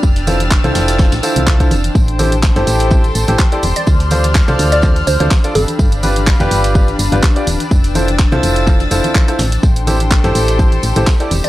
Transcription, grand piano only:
X:1
M:4/4
L:1/16
Q:"Swing 16ths" 1/4=125
K:Am
V:1 name="Grand piano"
z2 [EFAc] z2 [EFAc]3 [EFAc] z [EFAc]3 [EFAc] z2 | z2 [EGAc] z2 [EGAc]3 [EGAc] z2 [EGAc] z [EGAd] z2 | z2 [DFAc] z2 [DFAc]3 [DFAc] z2 [DFAc] z [DFAd] z2 | z2 [DFGB] z2 [DFGB]3 [DFGB] z2 [DFGB] z [DFGd] z2 |
z2 [EFAc] z2 [EFAc]3 [EFAc] z [EFAc]3 [EFAc] z2 | z2 [EGAc] z2 [EGAc]3 [EGAc] z2 [EGAc] z [EGAd] z2 |]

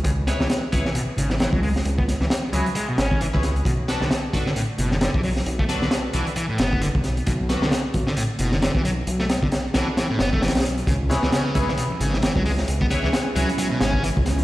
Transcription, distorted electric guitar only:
X:1
M:4/4
L:1/16
Q:"Swing 16ths" 1/4=133
K:C#phr
V:1 name="Distorted electric guitar" clef=bass
C, z2 E, z3 E, B,, z C, E, E, F, G, z | z B, z E, z2 F, z G, B,, C2 E, z3 | B,, z2 D, z3 D, A,, z B,, D, D, E, F, z | z A, z D, z2 E, z E, A,, B,2 D, z3 |
B,, z2 D, z3 D, A,, z B,, D, D, E, F, z | z A, z D, z2 E, z E, A,, B, A, E, z3 | C, z2 E, C,3 E, B,, z C, E, E, F, G, z | z B, z E, z2 F, z F, B,, C2 E, z3 |]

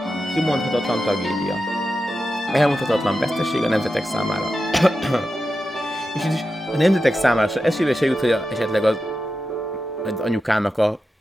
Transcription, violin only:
X:1
M:6/8
L:1/16
Q:3/8=48
K:Dm
V:1 name="Violin"
^f4 c'2 b4 a2 | ^g a =b c' d'2 c'4 a2 | d4 a2 g4 e ^c | d6 z6 |]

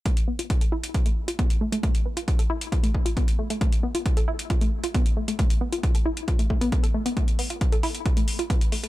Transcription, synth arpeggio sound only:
X:1
M:4/4
L:1/16
Q:1/4=135
K:C
V:1 name="Synth arpeggio sound"
A, z B, F z A E z F A, z F B, z A, A, | A, z B, F z A E z F A, z F B, z A, A, | A, z B, F z A E z F A, z F B, z A, A, | A, z B, F z A E z F A, A, B, A, A A, B, |
A, z B, F z A E z F A, z F B, z A, A, |]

